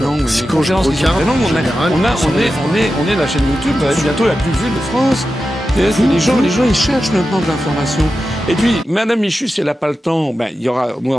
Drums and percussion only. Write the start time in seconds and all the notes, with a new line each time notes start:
0.19 kick, closed hi-hat
0.49 snare, closed hi-hat
0.77 kick, closed hi-hat
1.06 kick, crash
1.65 snare, open hi-hat
1.81 snare
2.08 kick
2.23 kick, open hi-hat
2.81 snare, open hi-hat
3.39 kick, open hi-hat
3.97 snare, open hi-hat
4.40 kick
4.54 kick, open hi-hat
4.99 snare
5.11 snare, open hi-hat
5.69 kick, open hi-hat
6.27 snare, open hi-hat
6.70 kick
6.85 kick, open hi-hat
7.42 snare, open hi-hat
8.00 kick, open hi-hat
8.58 snare, open hi-hat
8.73 snare